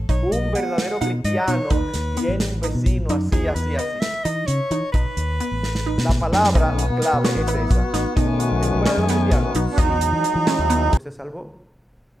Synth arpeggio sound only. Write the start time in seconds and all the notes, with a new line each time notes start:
0.09 D#4
0.55 B3
1.01 D#4
1.48 D#4
1.71 D#4
2.17 B3
2.64 D#4
3.10 D#4
3.33 D#4
3.79 B3
4.25 D#4
4.72 D#4
4.95 D#4
5.40 B3
5.86 D#4
6.33 D#4
6.55 D#4
7.25 C#4
7.48 B3
7.94 D#4
8.17 D#4
8.86 C#4
9.09 B3
9.56 D#4
9.78 D#4
10.47 C#4
10.70 B3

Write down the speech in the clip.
un verdadero cristiano tiene un vecino así, así, así. La palabra clave es esa. ¿Es un verdadero cristiano? Sí. Pues se salvó.